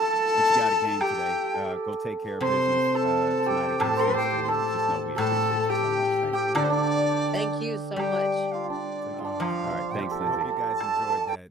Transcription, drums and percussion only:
0, 0, Header, 1, 2, 480
1, 0, Start_track
1, 0, Tempo, 700117
1, 699, Time_signature, 2, 2, 24, 8
1, 2146, Tempo, 688073
1, 4546, Tempo, 710059
1, 6466, Tempo, 692042
1, 7819, End_track
2, 0, Start_track
2, 0, Title_t, "Drums"
2, 691, Note_on_c, 9, 76, 57
2, 760, Note_off_c, 9, 76, 0
2, 1659, Note_on_c, 9, 76, 67
2, 1727, Note_off_c, 9, 76, 0
2, 2621, Note_on_c, 9, 76, 70
2, 2691, Note_off_c, 9, 76, 0
2, 3576, Note_on_c, 9, 76, 61
2, 3646, Note_off_c, 9, 76, 0
2, 4536, Note_on_c, 9, 76, 77
2, 4604, Note_off_c, 9, 76, 0
2, 5509, Note_on_c, 9, 76, 56
2, 5577, Note_off_c, 9, 76, 0
2, 6472, Note_on_c, 9, 76, 59
2, 6541, Note_off_c, 9, 76, 0
2, 7434, Note_on_c, 9, 76, 51
2, 7503, Note_off_c, 9, 76, 0
2, 7819, End_track
0, 0, End_of_file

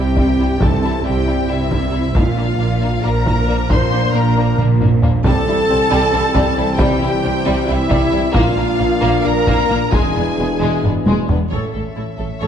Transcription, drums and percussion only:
0, 0, Header, 1, 2, 480
1, 0, Start_track
1, 0, Tempo, 441826
1, 672, Time_signature, 7, 3, 24, 8
1, 8594, Tempo, 450789
1, 13450, End_track
2, 0, Start_track
2, 0, Title_t, "Taiko and cinematic ensemble drums"
2, 181, Note_on_c, 9, 41, 65
2, 290, Note_off_c, 9, 41, 0
2, 659, Note_on_c, 9, 41, 82
2, 767, Note_off_c, 9, 41, 0
2, 1859, Note_on_c, 9, 41, 71
2, 1968, Note_off_c, 9, 41, 0
2, 2336, Note_on_c, 9, 41, 84
2, 2445, Note_off_c, 9, 41, 0
2, 3546, Note_on_c, 9, 41, 74
2, 3655, Note_off_c, 9, 41, 0
2, 4023, Note_on_c, 9, 41, 79
2, 4132, Note_off_c, 9, 41, 0
2, 4976, Note_on_c, 9, 47, 70
2, 5085, Note_off_c, 9, 47, 0
2, 5222, Note_on_c, 9, 45, 78
2, 5331, Note_off_c, 9, 45, 0
2, 5457, Note_on_c, 9, 43, 81
2, 5565, Note_off_c, 9, 43, 0
2, 5697, Note_on_c, 9, 41, 84
2, 5806, Note_off_c, 9, 41, 0
2, 6896, Note_on_c, 9, 41, 78
2, 7004, Note_off_c, 9, 41, 0
2, 7378, Note_on_c, 9, 41, 90
2, 7486, Note_off_c, 9, 41, 0
2, 8590, Note_on_c, 9, 41, 77
2, 8696, Note_off_c, 9, 41, 0
2, 9056, Note_on_c, 9, 41, 94
2, 9162, Note_off_c, 9, 41, 0
2, 10257, Note_on_c, 9, 41, 75
2, 10363, Note_off_c, 9, 41, 0
2, 10738, Note_on_c, 9, 41, 89
2, 10845, Note_off_c, 9, 41, 0
2, 11709, Note_on_c, 9, 45, 67
2, 11815, Note_off_c, 9, 45, 0
2, 11949, Note_on_c, 9, 48, 79
2, 12055, Note_off_c, 9, 48, 0
2, 12191, Note_on_c, 9, 43, 80
2, 12298, Note_off_c, 9, 43, 0
2, 12432, Note_on_c, 9, 41, 43
2, 12538, Note_off_c, 9, 41, 0
2, 13147, Note_on_c, 9, 41, 28
2, 13253, Note_off_c, 9, 41, 0
2, 13450, End_track
0, 0, End_of_file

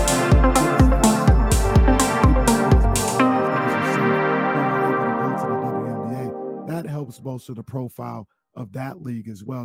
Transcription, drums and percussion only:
0, 0, Header, 1, 2, 480
1, 0, Start_track
1, 0, Tempo, 480000
1, 1275, Time_signature, 4, 2, 24, 8
1, 9024, End_track
2, 0, Start_track
2, 0, Title_t, "Drums"
2, 76, Note_on_c, 9, 46, 97
2, 176, Note_off_c, 9, 46, 0
2, 315, Note_on_c, 9, 36, 104
2, 415, Note_off_c, 9, 36, 0
2, 556, Note_on_c, 9, 46, 94
2, 656, Note_off_c, 9, 46, 0
2, 795, Note_on_c, 9, 36, 113
2, 895, Note_off_c, 9, 36, 0
2, 1036, Note_on_c, 9, 46, 95
2, 1136, Note_off_c, 9, 46, 0
2, 1275, Note_on_c, 9, 36, 112
2, 1375, Note_off_c, 9, 36, 0
2, 1515, Note_on_c, 9, 36, 54
2, 1515, Note_on_c, 9, 46, 99
2, 1615, Note_off_c, 9, 36, 0
2, 1615, Note_off_c, 9, 46, 0
2, 1755, Note_on_c, 9, 36, 109
2, 1855, Note_off_c, 9, 36, 0
2, 1996, Note_on_c, 9, 46, 98
2, 2096, Note_off_c, 9, 46, 0
2, 2235, Note_on_c, 9, 36, 107
2, 2335, Note_off_c, 9, 36, 0
2, 2476, Note_on_c, 9, 46, 100
2, 2576, Note_off_c, 9, 46, 0
2, 2715, Note_on_c, 9, 36, 109
2, 2815, Note_off_c, 9, 36, 0
2, 2955, Note_on_c, 9, 46, 93
2, 3055, Note_off_c, 9, 46, 0
2, 3077, Note_on_c, 9, 46, 56
2, 3177, Note_off_c, 9, 46, 0
2, 9024, End_track
0, 0, End_of_file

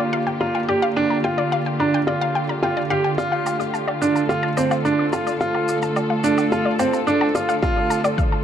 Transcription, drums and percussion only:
0, 0, Header, 1, 2, 480
1, 0, Start_track
1, 0, Key_signature, -1, "minor"
1, 0, Tempo, 555556
1, 833, Time_signature, 4, 2, 24, 8
1, 7288, End_track
2, 0, Start_track
2, 0, Title_t, "Drums"
2, 2754, Note_on_c, 9, 82, 28
2, 2840, Note_off_c, 9, 82, 0
2, 2993, Note_on_c, 9, 77, 59
2, 2993, Note_on_c, 9, 82, 65
2, 3080, Note_off_c, 9, 77, 0
2, 3080, Note_off_c, 9, 82, 0
2, 3112, Note_on_c, 9, 82, 35
2, 3199, Note_off_c, 9, 82, 0
2, 3234, Note_on_c, 9, 82, 26
2, 3320, Note_off_c, 9, 82, 0
2, 3354, Note_on_c, 9, 77, 61
2, 3441, Note_off_c, 9, 77, 0
2, 3474, Note_on_c, 9, 82, 68
2, 3561, Note_off_c, 9, 82, 0
2, 3593, Note_on_c, 9, 82, 39
2, 3680, Note_off_c, 9, 82, 0
2, 3714, Note_on_c, 9, 77, 56
2, 3714, Note_on_c, 9, 82, 27
2, 3800, Note_off_c, 9, 77, 0
2, 3800, Note_off_c, 9, 82, 0
2, 3952, Note_on_c, 9, 82, 61
2, 4038, Note_off_c, 9, 82, 0
2, 4072, Note_on_c, 9, 77, 62
2, 4072, Note_on_c, 9, 82, 35
2, 4158, Note_off_c, 9, 77, 0
2, 4158, Note_off_c, 9, 82, 0
2, 4192, Note_on_c, 9, 82, 28
2, 4279, Note_off_c, 9, 82, 0
2, 4432, Note_on_c, 9, 77, 64
2, 4432, Note_on_c, 9, 82, 65
2, 4519, Note_off_c, 9, 77, 0
2, 4519, Note_off_c, 9, 82, 0
2, 4553, Note_on_c, 9, 82, 38
2, 4639, Note_off_c, 9, 82, 0
2, 4671, Note_on_c, 9, 82, 29
2, 4758, Note_off_c, 9, 82, 0
2, 4791, Note_on_c, 9, 77, 59
2, 4877, Note_off_c, 9, 77, 0
2, 4910, Note_on_c, 9, 82, 68
2, 4996, Note_off_c, 9, 82, 0
2, 5030, Note_on_c, 9, 82, 40
2, 5117, Note_off_c, 9, 82, 0
2, 5151, Note_on_c, 9, 77, 54
2, 5151, Note_on_c, 9, 82, 28
2, 5238, Note_off_c, 9, 77, 0
2, 5238, Note_off_c, 9, 82, 0
2, 5391, Note_on_c, 9, 82, 67
2, 5478, Note_off_c, 9, 82, 0
2, 5511, Note_on_c, 9, 77, 62
2, 5511, Note_on_c, 9, 82, 40
2, 5598, Note_off_c, 9, 77, 0
2, 5598, Note_off_c, 9, 82, 0
2, 5632, Note_on_c, 9, 82, 30
2, 5719, Note_off_c, 9, 82, 0
2, 5869, Note_on_c, 9, 77, 62
2, 5869, Note_on_c, 9, 82, 70
2, 5956, Note_off_c, 9, 77, 0
2, 5956, Note_off_c, 9, 82, 0
2, 5991, Note_on_c, 9, 82, 36
2, 6077, Note_off_c, 9, 82, 0
2, 6113, Note_on_c, 9, 82, 31
2, 6199, Note_off_c, 9, 82, 0
2, 6231, Note_on_c, 9, 77, 60
2, 6317, Note_off_c, 9, 77, 0
2, 6352, Note_on_c, 9, 82, 67
2, 6439, Note_off_c, 9, 82, 0
2, 6473, Note_on_c, 9, 82, 40
2, 6559, Note_off_c, 9, 82, 0
2, 6589, Note_on_c, 9, 36, 108
2, 6591, Note_on_c, 9, 77, 60
2, 6591, Note_on_c, 9, 82, 31
2, 6676, Note_off_c, 9, 36, 0
2, 6678, Note_off_c, 9, 77, 0
2, 6678, Note_off_c, 9, 82, 0
2, 6831, Note_on_c, 9, 82, 78
2, 6918, Note_off_c, 9, 82, 0
2, 6952, Note_on_c, 9, 77, 62
2, 6952, Note_on_c, 9, 82, 42
2, 7038, Note_off_c, 9, 77, 0
2, 7038, Note_off_c, 9, 82, 0
2, 7070, Note_on_c, 9, 36, 107
2, 7072, Note_on_c, 9, 82, 29
2, 7156, Note_off_c, 9, 36, 0
2, 7158, Note_off_c, 9, 82, 0
2, 7288, End_track
0, 0, End_of_file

